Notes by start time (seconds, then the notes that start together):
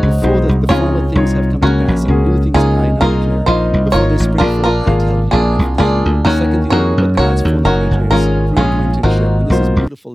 Already playing: C#4 D#4 F#4 C5
0.03 C#2
0.22 B1 G#3 D#4 F#4 C5
0.49 C2
0.69 C#2 C#3 C4 D#4 F4 G#4 C#5
1.15 C2 C4 D#4 F4 C#5
1.61 C#2 C#3 A#3 C#4 F#4 A#4 C#5
1.88 A#1
2.08 C#2 A#3 C#4 F#4 G#4
2.54 C#2 C#3 A#3 D#4 F4 G#4 C#5
3.00 C2 A#3 D#4 F4 G#4 A#4
3.46 A#1 A#3 D#4 F4 C5 D#5
3.74 C2
3.92 G#1 A#3 D#4 F4 A#4 C#5
4.20 A1
4.38 A#1 A#2 A#3 D4 F4 G#4 A#4 D5
4.64 D4 F4 A#4
4.86 G#1 A#3 F4 G#4 F5
5.31 A#1 A#3 D4 F4 G#4 D5
5.59 C2
5.78 C#2 A#3 D4 F4 G#4 D5
6.06 D2
6.25 D#2 D#3 A#3 C#4 D#4 F#4 A#4 C#5
6.70 F2 A#3 D#4 F#4 G#4 A#4 C#5
6.98 F#2
7.17 C#2 A#3 D#4 F#4 A#4 C#5
7.45 D#2
7.65 F#1 A#3 C#4 D#4 F#4 A#4 C#5
7.91 G1
8.11 G#1 G#2 G#3 C#4 F4 A#4 C#5
8.57 A#1 G#3 C#4 F4 G#4 C#5
9.03 G#1 G#2 A#3 D#4 F4 F#4 A#4 C5
9.50 B1 A#3 F4 F#4 C5
9.76 C2